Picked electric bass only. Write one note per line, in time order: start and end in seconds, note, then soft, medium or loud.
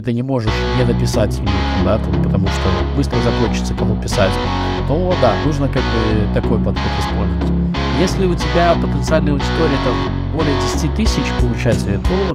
0.47 0.75 B1 medium
0.80 1.08 B1 medium
1.13 1.41 C2 medium
1.46 1.74 C#2 medium
1.79 2.34 C#2 medium
2.45 2.73 C#2 medium
2.79 3.06 C#2 medium
3.13 3.40 B1 medium
3.45 3.73 B1 medium
3.77 4.05 B1 medium
4.10 4.38 F1 medium
4.43 4.71 F#1 medium
4.78 5.05 F#1 medium
5.10 5.38 F#1 medium
5.43 5.71 F#1 medium
5.78 6.05 B1 medium
6.10 6.37 B1 medium
6.44 6.71 C2 medium
6.76 7.04 C#2 medium
7.10 7.64 C#2 medium
7.76 8.03 C#2 medium
8.09 8.36 A#1 medium
8.42 8.69 B1 medium
8.75 9.02 B1 medium
9.07 9.35 B1 medium
9.42 9.69 B1 medium
9.74 10.01 F#1 medium
10.07 10.34 F#1 medium
10.40 10.67 F#1 medium
10.74 11.01 C#2 medium
11.06 11.33 B1 medium
11.39 11.66 B1 medium
11.71 11.99 C2 medium
12.05 12.31 C#2 medium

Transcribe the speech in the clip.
ты не можешь не дописать ему, там, да, там, потому что ну, быстро закончится, кому писать, то да, нужно как бы такой подход использовать. Если у тебя потенциальная аудитория это более 10 тысяч получателей, то